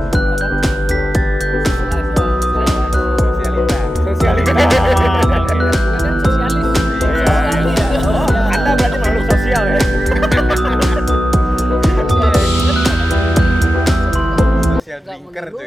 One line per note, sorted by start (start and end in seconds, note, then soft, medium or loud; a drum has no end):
0.00 0.11 F#1 loud
0.00 0.15 A2 medium
0.00 0.10 C3 medium
0.00 0.10 A3 medium
0.00 0.15 C4 medium
0.00 0.10 E4 medium
0.00 0.15 E4 medium
0.00 0.15 A4 medium
0.00 0.14 B4 medium
0.00 0.15 C5 medium
0.00 0.14 D5 medium
0.12 0.49 G1 loud
0.12 0.85 G2 soft
0.12 2.14 D3 medium
0.12 2.14 G3 medium
0.12 6.20 B3 medium
0.12 0.39 B3 medium
0.12 0.40 D4 medium
0.12 2.14 G4 medium
0.12 0.40 G4 medium
0.12 0.40 B4 medium
0.12 0.40 F#6 medium
0.12 kick medium
0.12 closed hi-hat medium
0.38 0.92 G6 medium
0.38 closed hi-hat medium
0.50 1.36 G1 medium
0.50 0.77 B3 medium
0.50 0.78 D4 medium
0.50 0.78 G4 medium
0.50 0.78 B4 medium
0.63 kick medium
0.63 snare medium
0.63 closed hi-hat soft
0.88 1.07 B3 medium
0.88 1.07 D4 medium
0.88 1.07 G4 medium
0.88 1.08 A4 medium
0.88 1.02 B6 medium
0.88 closed hi-hat medium
0.88 floor tom medium
1.14 1.41 B3 medium
1.14 1.41 D4 medium
1.14 1.42 G4 medium
1.14 1.42 B4 medium
1.14 1.41 A6 medium
1.14 kick loud
1.14 closed hi-hat medium
1.40 1.64 G1 medium
1.40 1.67 G6 medium
1.40 closed hi-hat medium
1.52 1.71 B3 medium
1.52 1.71 D4 medium
1.52 1.71 G4 medium
1.52 1.72 A4 medium
1.65 1.89 E1 medium
1.65 2.18 E6 medium
1.65 kick loud
1.65 snare loud
1.65 closed hi-hat medium
1.78 2.05 B3 medium
1.78 2.05 D4 medium
1.78 2.06 G4 medium
1.78 2.06 B4 medium
1.91 2.15 A1 medium
1.91 closed hi-hat medium
1.91 floor tom medium
2.16 2.52 B1 medium
2.16 2.89 B2 medium
2.16 4.19 D#3 medium
2.16 4.19 F#3 soft
2.16 2.43 B3 medium
2.16 2.43 D#4 medium
2.16 2.44 F#4 medium
2.16 4.19 F#4 medium
2.16 2.44 B4 medium
2.16 2.29 D#6 medium
2.16 kick medium
2.16 closed hi-hat medium
2.42 2.95 D#6 medium
2.42 closed hi-hat medium
2.54 3.40 B1 medium
2.54 2.81 B3 medium
2.54 2.82 D#4 medium
2.54 2.82 F#4 medium
2.54 2.82 A4 medium
2.67 kick medium
2.67 snare medium
2.67 closed hi-hat medium
2.92 3.11 B3 medium
2.92 3.11 D#4 medium
2.92 3.11 F#4 medium
2.92 3.12 B4 medium
2.92 3.92 F#6 medium
2.92 closed hi-hat medium
2.92 floor tom medium
3.17 3.45 B3 medium
3.17 3.45 D#4 medium
3.17 3.45 F#4 medium
3.17 3.46 A4 medium
3.17 kick medium
3.17 closed hi-hat loud
3.43 3.67 B1 loud
3.43 closed hi-hat medium
3.56 3.74 B3 medium
3.56 3.75 D#4 medium
3.56 3.75 F#4 medium
3.56 3.75 B4 medium
3.69 3.93 F#1 medium
3.69 kick loud
3.69 snare loud
3.69 closed hi-hat medium
3.82 4.09 B3 medium
3.82 4.09 D#4 medium
3.82 4.09 F#4 medium
3.82 4.10 A4 medium
3.94 4.18 D#2 medium
3.94 closed hi-hat medium
3.94 floor tom medium
4.19 4.45 E2 medium
4.19 4.56 E2 loud
4.19 4.46 B2 medium
4.19 4.93 E3 medium
4.19 4.46 E3 medium
4.19 8.24 E3 medium
4.19 4.45 G3 medium
4.19 6.23 G3 soft
4.19 4.47 B3 medium
4.19 4.44 B3 medium
4.19 4.47 E4 medium
4.19 4.43 E4 medium
4.19 4.47 G4 medium
4.19 6.23 G4 medium
4.19 4.48 B4 medium
4.19 4.45 E6 medium
4.19 kick medium
4.19 closed hi-hat medium
4.45 4.69 E3 soft
4.45 4.70 G3 soft
4.45 4.71 B3 medium
4.45 4.71 E4 medium
4.45 4.93 D6 medium
4.45 closed hi-hat medium
4.57 5.44 E2 medium
4.57 4.85 B3 medium
4.57 4.85 E4 medium
4.57 4.85 G4 medium
4.57 4.86 D5 medium
4.70 4.96 E3 medium
4.70 4.97 G3 medium
4.70 4.96 B3 medium
4.70 4.95 E4 medium
4.70 kick medium
4.70 snare loud
4.70 closed hi-hat medium
4.95 5.22 G3 soft
4.95 5.14 B3 medium
4.95 5.22 B3 soft
4.95 5.22 E4 soft
4.95 5.14 E4 medium
4.95 5.15 G4 medium
4.95 5.15 B4 medium
4.95 5.08 D6 medium
4.95 closed hi-hat medium
4.95 floor tom medium
4.99 5.21 E3 soft
5.21 5.47 E2 medium
5.21 5.48 B2 medium
5.21 5.48 E3 medium
5.21 5.48 G3 medium
5.21 5.49 B3 medium
5.21 5.47 B3 medium
5.21 5.49 E4 medium
5.21 5.46 E4 medium
5.21 5.49 G4 medium
5.21 5.49 B4 medium
5.21 5.62 E6 medium
5.21 kick loud
5.21 closed hi-hat loud
5.47 5.72 E2 medium
5.47 5.71 E3 soft
5.47 5.73 G3 soft
5.47 5.73 B3 medium
5.47 5.73 E4 medium
5.47 closed hi-hat medium
5.60 5.78 B3 medium
5.60 5.78 E4 medium
5.60 5.79 G4 medium
5.60 5.79 B4 medium
5.60 5.72 F#6 medium
5.72 5.97 A1 medium
5.72 5.98 E3 soft
5.72 5.99 G3 medium
5.72 5.98 B3 medium
5.72 5.97 E4 medium
5.72 6.13 G6 medium
5.72 kick medium
5.72 snare medium
5.72 closed hi-hat medium
5.85 6.12 B3 medium
5.85 6.13 E4 medium
5.85 6.13 G4 medium
5.85 6.13 A4 medium
5.98 6.26 G1 medium
5.98 6.23 E3 soft
5.98 6.24 G3 soft
5.98 6.25 B3 soft
5.98 6.24 E4 medium
5.98 closed hi-hat medium
5.98 floor tom medium
6.12 6.25 F#6 medium
6.23 6.60 A1 loud
6.23 6.49 A2 medium
6.23 6.97 A2 medium
6.23 8.26 C3 medium
6.23 6.50 E3 medium
6.23 8.26 A3 medium
6.23 6.50 A3 medium
6.23 6.51 C4 medium
6.23 6.49 C4 medium
6.23 8.26 E4 medium
6.23 6.51 E4 medium
6.23 6.47 E4 medium
6.23 6.51 A4 medium
6.23 6.52 C5 medium
6.23 6.63 E6 loud
6.23 kick loud
6.23 closed hi-hat medium
6.48 6.74 A3 soft
6.48 6.76 C4 medium
6.48 6.75 E4 medium
6.48 closed hi-hat medium
6.61 7.48 A1 medium
6.61 6.89 C4 medium
6.61 6.89 E4 medium
6.61 6.89 A4 medium
6.61 6.90 B4 medium
6.61 6.70 E6 medium
6.75 7.00 E3 soft
6.75 7.01 A3 soft
6.75 7.01 C4 medium
6.75 6.99 E4 medium
6.75 7.15 G6 medium
6.75 kick medium
6.75 snare loud
6.75 closed hi-hat medium
6.99 7.18 C4 medium
6.99 7.26 C4 medium
6.99 7.26 E4 soft
6.99 7.18 E4 medium
6.99 7.19 A4 medium
6.99 7.19 C5 medium
6.99 closed hi-hat medium
6.99 floor tom medium
7.03 7.25 A3 soft
7.15 7.26 F#6 medium
7.25 7.51 A2 medium
7.25 7.52 E3 medium
7.25 7.52 A3 medium
7.25 7.52 C4 medium
7.25 7.53 E4 medium
7.25 7.50 E4 medium
7.25 7.53 A4 medium
7.25 7.53 D5 medium
7.25 7.75 E6 medium
7.25 kick loud
7.25 closed hi-hat medium
7.51 7.75 A1 medium
7.51 7.76 A3 soft
7.51 7.77 C4 soft
7.51 7.77 E4 medium
7.51 closed hi-hat medium
7.63 7.82 C4 medium
7.63 7.82 E4 medium
7.63 7.82 A4 medium
7.63 7.83 C5 medium
7.76 8.01 E1 medium
7.76 8.02 E3 medium
7.76 8.03 A3 medium
7.76 8.03 C4 medium
7.76 8.01 E4 medium
7.76 kick loud
7.76 snare loud
7.76 closed hi-hat medium
7.89 8.16 C4 medium
7.89 8.17 E4 medium
7.89 8.17 A4 medium
7.89 8.17 C5 medium
8.02 8.26 F#1 medium
8.02 8.29 A3 soft
8.02 8.29 C4 soft
8.02 8.28 E4 medium
8.02 closed hi-hat medium
8.02 floor tom medium
8.27 8.64 G1 loud
8.27 9.00 G2 medium
8.27 8.53 G2 medium
8.27 10.29 D3 medium
8.27 8.54 D3 medium
8.27 10.29 G3 medium
8.27 8.54 G3 medium
8.27 8.54 B3 medium
8.27 12.31 B3 soft
8.27 8.54 B3 medium
8.27 8.54 D4 medium
8.27 8.53 D4 medium
8.27 10.29 G4 medium
8.27 8.55 G4 medium
8.27 8.52 G4 medium
8.27 8.55 B4 medium
8.27 8.53 F#6 medium
8.27 kick loud
8.27 closed hi-hat medium
8.53 8.77 G3 soft
8.53 8.78 B3 soft
8.53 8.79 D4 medium
8.53 8.79 G4 medium
8.53 9.02 G6 medium
8.53 closed hi-hat medium
8.66 9.52 G1 loud
8.66 8.93 B3 medium
8.66 8.93 D4 medium
8.66 8.93 G4 medium
8.66 8.94 D5 medium
8.78 9.04 G3 medium
8.78 9.04 B3 medium
8.78 9.04 D4 medium
8.78 9.03 G4 medium
8.78 kick medium
8.78 snare medium
8.78 closed hi-hat medium
9.03 9.29 G3 soft
9.03 9.22 B3 medium
9.03 9.30 B3 soft
9.03 9.22 D4 medium
9.03 9.30 D4 soft
9.03 9.30 G4 medium
9.03 9.22 G4 medium
9.03 9.23 B4 medium
9.03 9.31 B6 medium
9.03 closed hi-hat medium
9.03 floor tom medium
9.29 9.55 G2 medium
9.29 9.55 D3 medium
9.29 9.56 G3 medium
9.29 9.56 B3 medium
9.29 9.56 D4 medium
9.29 9.57 G4 medium
9.29 9.55 G4 medium
9.29 9.57 B4 medium
9.29 9.56 A6 medium
9.29 kick loud
9.29 closed hi-hat medium
9.55 9.79 G1 medium
9.55 9.81 B3 medium
9.55 9.82 D4 soft
9.55 9.81 G4 soft
9.55 9.66 G6 medium
9.55 closed hi-hat medium
9.59 9.80 G3 soft
9.67 9.85 B3 medium
9.67 9.86 D4 medium
9.67 9.86 G4 medium
9.67 9.86 B4 medium
9.80 10.05 E1 medium
9.80 10.07 G3 medium
9.80 10.07 B3 medium
9.80 10.07 D4 medium
9.80 10.29 G6 medium
9.80 kick loud
9.80 snare loud
9.80 closed hi-hat medium
9.85 10.06 G4 medium
9.93 10.20 B3 medium
9.93 10.20 D4 medium
9.93 10.21 G4 medium
9.93 10.21 A4 medium
10.06 10.30 A1 medium
10.06 10.32 B3 soft
10.06 10.33 D4 soft
10.06 10.32 G4 medium
10.06 closed hi-hat medium
10.06 floor tom medium
10.10 10.32 G3 soft
10.31 10.67 B1 loud
10.31 10.57 B2 medium
10.31 11.04 B2 medium
10.31 12.33 D#3 medium
10.31 12.33 F#3 medium
10.31 10.57 F#3 medium
10.31 10.58 B3 medium
10.31 10.58 B3 loud
10.31 10.59 D#4 medium
10.31 10.57 D#4 medium
10.31 12.33 F#4 medium
10.31 10.59 F#4 medium
10.31 10.55 F#4 medium
10.31 10.59 B4 medium
10.31 10.51 F#6 medium
10.31 kick medium
10.31 closed hi-hat medium
10.51 10.58 E6 medium
10.56 10.82 B3 soft
10.56 10.83 D#4 medium
10.56 10.82 F#4 medium
10.56 11.08 D#6 medium
10.56 closed hi-hat medium
10.69 11.54 B1 medium
10.69 10.96 B3 medium
10.69 10.97 D#4 medium
10.69 10.97 F#4 medium
10.69 10.97 A4 medium
10.82 11.08 F#3 medium
10.82 11.08 B3 medium
10.82 11.07 D#4 medium
10.82 11.05 F#4 medium
10.82 kick medium
10.82 snare loud
10.82 closed hi-hat medium
11.06 11.26 B3 medium
11.06 11.32 B3 soft
11.06 11.26 D#4 medium
11.06 11.33 D#4 soft
11.06 11.33 F#4 medium
11.06 11.26 F#4 medium
11.06 11.27 A4 medium
11.06 12.06 D#6 medium
11.06 closed hi-hat medium
11.06 floor tom medium
11.32 11.58 B2 medium
11.32 11.59 F#3 medium
11.32 11.60 B3 medium
11.32 11.59 B3 medium
11.32 11.60 D#4 medium
11.32 11.59 D#4 medium
11.32 11.60 F#4 medium
11.32 11.57 F#4 medium
11.32 11.60 B4 medium
11.32 kick loud
11.32 closed hi-hat loud
11.58 11.82 B1 loud
11.58 11.84 B3 soft
11.58 11.85 D#4 soft
11.58 11.84 F#4 soft
11.58 closed hi-hat medium
11.70 11.89 B3 medium
11.70 11.89 D#4 medium
11.70 11.90 F#4 medium
11.70 11.90 B4 medium
11.83 12.08 F#1 medium
11.83 12.10 F#3 medium
11.83 12.10 B3 medium
11.83 12.10 D#4 medium
11.83 kick loud
11.83 snare soft
11.83 closed hi-hat medium
11.87 12.08 F#4 medium
11.96 12.23 B3 medium
11.96 12.23 D#4 medium
11.96 12.23 F#4 medium
11.96 12.24 A4 medium
12.09 12.33 D#2 medium
12.09 12.36 B3 soft
12.09 12.36 D#4 soft
12.09 12.35 F#4 medium
12.09 12.23 D#6 medium
12.09 closed hi-hat medium
12.09 mid tom medium
12.22 12.70 E6 medium
12.22 floor tom medium
12.33 12.70 E2 loud
12.33 12.60 E2 medium
12.33 12.61 B2 medium
12.33 13.07 E3 medium
12.33 12.61 E3 medium
12.33 14.36 G3 medium
12.33 12.61 G3 medium
12.33 12.88 B3 medium
12.33 14.35 B3 medium
12.33 12.60 B3 loud
12.33 12.88 E4 medium
12.33 14.35 G4 medium
12.33 12.88 G4 medium
12.33 12.89 B4 medium
12.33 kick loud
12.33 closed hi-hat medium
12.33 crash medium
12.33 downlifter medium
12.37 12.58 E4 loud
12.59 12.84 E3 soft
12.59 12.85 G3 medium
12.59 12.86 B3 medium
12.59 12.85 E4 medium
12.59 closed hi-hat medium
12.59 floor tom medium
12.72 12.84 D2 medium
12.72 12.86 F#6 medium
12.85 13.58 E2 loud
12.85 13.11 E3 medium
12.85 13.11 G3 soft
12.85 13.10 B3 medium
12.85 13.09 E4 medium
12.85 13.34 G6 loud
12.85 kick medium
12.85 snare loud
12.85 closed hi-hat medium
13.10 13.35 E3 soft
13.10 13.35 G3 medium
13.10 13.55 B3 medium
13.10 13.36 B3 medium
13.10 13.36 E4 medium
13.10 13.55 E4 medium
13.10 13.56 G4 medium
13.10 13.56 D5 medium
13.10 closed hi-hat medium
13.10 floor tom medium
13.35 13.61 E2 loud
13.35 13.62 B2 medium
13.35 13.62 E3 loud
13.35 13.62 G3 loud
13.35 13.61 B3 loud
13.35 13.59 E4 loud
13.35 kick loud
13.35 closed hi-hat loud
13.39 13.90 G6 medium
13.61 14.09 E2 medium
13.61 13.85 E3 soft
13.61 13.87 G3 medium
13.61 13.87 B3 medium
13.61 13.87 E4 medium
13.61 closed hi-hat medium
13.61 floor tom medium
13.73 14.19 B3 medium
13.73 14.19 E4 medium
13.73 14.19 G4 medium
13.73 14.20 B4 medium
13.87 14.12 E3 medium
13.87 14.13 G3 medium
13.87 14.12 B3 medium
13.87 14.10 E4 medium
13.87 14.12 E6 medium
13.87 kick loud
13.87 snare loud
13.87 closed hi-hat medium
14.11 14.36 G1 loud
14.11 14.36 E3 soft
14.11 14.38 G3 soft
14.11 14.38 B3 soft
14.11 14.38 E4 medium
14.11 closed hi-hat medium
14.11 floor tom medium
14.15 14.80 C6 medium
14.37 14.74 A1 loud
14.37 14.63 A2 medium
14.37 14.80 A2 medium
14.37 14.80 C3 medium
14.37 14.63 E3 medium
14.37 14.80 E3 medium
14.37 14.80 A3 medium
14.37 14.64 A3 medium
14.37 14.64 C4 medium
14.37 14.63 C4 loud
14.37 14.65 E4 medium
14.37 14.80 E4 medium
14.37 14.61 E4 loud
14.37 14.65 A4 medium
14.37 14.66 C5 medium
14.37 kick loud
14.37 closed hi-hat medium
14.62 14.80 A3 medium
14.62 14.80 C4 medium
14.62 14.80 E4 medium
14.62 closed hi-hat medium
14.62 floor tom medium
14.75 14.80 G1 medium
14.75 14.80 C4 loud
14.75 14.80 E4 medium
14.75 14.80 A4 medium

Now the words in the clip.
kadang cuma untuk socialize doang, maksudnya Socialize. untuk Sosialita. Sosialita. Oke. untuk- kadang sosialis gitu. Iya, sosialis. iya. Oh, siap. Anda berarti makhluk sosial ya? sosialis. Kan kadang di coffee shop tuh nggak melulu Social nggak drinker melulu- tuh.